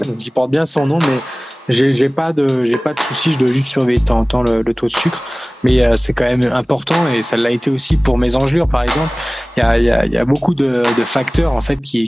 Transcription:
\new DrumStaff \with { instrumentName = "Drums" } \drummode { \time 4/4 \tempo 4 = 61 hh8 hh16 ss16 <hc hh>8 hh8 hh8 hh16 ss16 \tuplet 3/2 { <hc hh>16 r16 r16 hh16 hh16 hh16 } | <hh bd>8 hh8 <hc hh>8 hh16 bd16 hh8 hh8 <hc hh>8 hh8 | <hh bd>8 hh16 bd16 <hc hh>8 hh16 bd16 hh8 hh8 <hc hh>8 <hh bd>8 | }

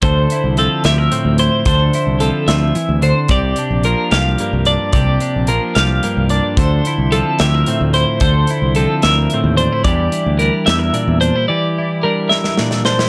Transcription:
<<
  \new Staff \with { instrumentName = "Clean electric guitar" } { \time 6/8 \key d \minor \tempo 4. = 73 c''4 a'8 e''4 c''8 | c''4 a'8 e''4 c''8 | d''4 bes'8 f''4 d''8 | d''4 bes'8 f''4 d''8 |
c''4 a'8 e''4 c''8 | c''4 a'8 e''4 c''8 | d''4 bes'8 e''4 c''8 | d''4 bes'8 e''4 c''8 | }
  \new Staff \with { instrumentName = "Clean electric guitar" } { \time 6/8 \key d \minor << { a'8 e'8 c'8 g'16 bes'16 c'8 e'8 | a'8 e'8 c'2 | g'8 d'8 bes8 g'8 bes8 d'8 | g'8 d'8 bes8 g'8 bes8 d'8 |
a'8 e'8 c'8 g'16 bes'16 c'8 e'8 | a'8 e'8 c'8 bes'8 c'8 d'16 e'16 | <g d' e' g'>8 e'8 d'8 g'16 bes'16 d'8 d'16 e'16 | g'8 e'8 d'8 bes'8 d'8 d'16 e'16 | } \\ { d4 f4 a,4 | d4 f8 f8 e8 d8 | c4 f4 g,4 | c4 f4 g,4 |
d4 f4 a,4 | d4 f4 a,4 | e4 g4 bes,4 | e4 g4 bes,4 | } >> }
  \new Staff \with { instrumentName = "Fingered electric bass" } { \clef bass \time 6/8 \key d \minor d,8 r16 c,8 r16 d,8 r16 d,8 r16 | d,8 r16 c,8 r16 d,8 r16 d,8 r16 | c,8 r16 bes,,8 r16 c,8 r16 c,8 r16 | c,8 r16 bes,,8 r16 c,8 r16 c,8 r16 |
d,8 r16 c,8 r16 d,8 r16 d,8 r16 | d,8 r16 c,8 r16 d,8 r16 ees,8 r16 | e,8 r16 d,8 r16 e,8 r16 e,8 r16 | r2. | }
  \new DrumStaff \with { instrumentName = "Drums" } \drummode { \time 6/8 <hh bd>8 hh8 hh8 <hh sn>8 hh8 hh8 | <hh bd>8 hh8 hh8 <hh sn>8 hh8 hh8 | <hh bd>8 hh8 hh8 <hh sn>8 hh8 hh8 | <hh bd>8 hh8 hh8 <hh sn>8 hh8 hh8 |
<hh bd>8 hh8 hh8 <hh sn>8 hh8 hh8 | <hh bd>8 hh8 hh8 <hh sn>8 hh8 hh8 | <hh bd>8 hh8 hh8 <hh sn>8 hh8 hh8 | r4. sn16 sn16 sn16 sn16 sn16 sn16 | }
>>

